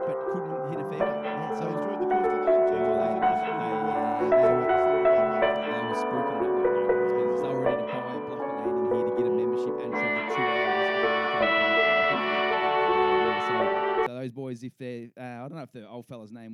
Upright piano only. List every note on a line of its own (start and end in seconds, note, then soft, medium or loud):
0.00 0.97 C2 soft
0.00 0.75 G2 soft
0.00 0.51 C4 soft
0.00 0.26 G4 soft
0.00 1.03 C5 soft
0.26 0.66 G4 soft
0.51 0.91 C4 soft
0.75 1.01 G2 soft
0.99 3.18 D2 soft
0.99 2.08 D5 soft
1.25 1.65 A2 soft
1.50 1.90 A3 soft
1.75 2.15 D4 soft
1.99 2.39 F#4 soft
2.11 2.46 F#5 soft
2.24 2.63 A4 soft
2.47 2.88 F#4 soft
2.47 3.18 E5 soft
2.73 3.13 A3 soft
2.97 3.37 A2 soft
3.21 5.37 D2 soft
3.21 4.28 F#5 medium
3.47 3.86 A3 soft
3.72 4.11 A2 soft
3.95 4.35 D4 soft
4.20 4.59 F#4 soft
4.32 4.66 E5 medium
4.43 4.83 A4 soft
4.68 5.07 F#4 soft
4.68 5.03 F#5 medium
4.93 5.32 A3 soft
5.05 5.39 E5 medium
5.17 5.42 A2 soft
5.42 7.61 D2 soft
5.42 6.85 D5 medium
5.66 6.05 D3 soft
5.91 6.30 B3 soft
6.15 6.54 C#3 soft
6.39 6.79 F#4 soft
6.64 6.88 B4 soft
6.88 7.29 F#4 soft
6.88 7.61 B4 soft
7.14 7.55 B3 soft
7.39 7.80 D3 soft
7.64 9.89 D2 soft
7.64 8.38 D5 soft
7.89 8.31 B3 soft
8.13 8.56 D3 soft
8.40 8.81 C#4 soft
8.40 9.52 C#5 soft
8.64 9.06 F#4 soft
8.91 9.32 B4 soft
9.17 9.58 F#4 soft
9.41 9.83 B3 soft
9.67 9.93 D3 soft
9.93 12.10 D2 soft
10.30 10.89 A3 soft
10.65 11.26 F#5 soft
11.02 11.63 A4 soft
11.41 12.00 D5 soft
11.77 12.36 A4 soft
12.13 14.06 D2 soft
12.50 13.09 A3 soft
12.88 13.46 F#4 soft
13.25 13.83 A4 soft
13.60 14.06 D5 soft
13.97 14.06 A4 soft